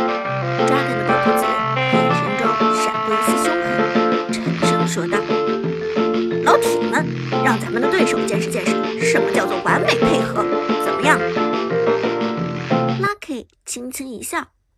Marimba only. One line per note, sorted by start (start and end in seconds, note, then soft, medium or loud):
4.97 5.49 F4 medium
5.48 5.55 G4 medium
5.64 5.71 A4 medium
5.81 5.96 A4 medium
5.97 6.13 F4 medium
6.14 6.30 F4 medium
6.31 6.46 A4 loud
6.48 6.63 A#4 loud
6.66 7.28 F4 medium
7.67 8.13 F4 medium
8.16 8.24 G4 medium
8.34 8.68 A4 medium
8.67 8.75 G4 medium
8.84 8.99 A4 medium
9.01 9.16 A#4 loud
9.17 9.48 G4 medium
9.68 9.84 A4 medium
9.85 9.92 A#4 medium
10.02 10.25 C5 loud
10.35 10.87 F4 medium
10.86 11.02 G4 medium
11.03 11.19 A4 medium
11.20 11.28 A4 medium
11.37 11.54 F4 medium
11.53 11.71 G4 medium
11.70 11.86 A#4 loud
11.86 11.94 G4 medium
12.03 12.67 F4 medium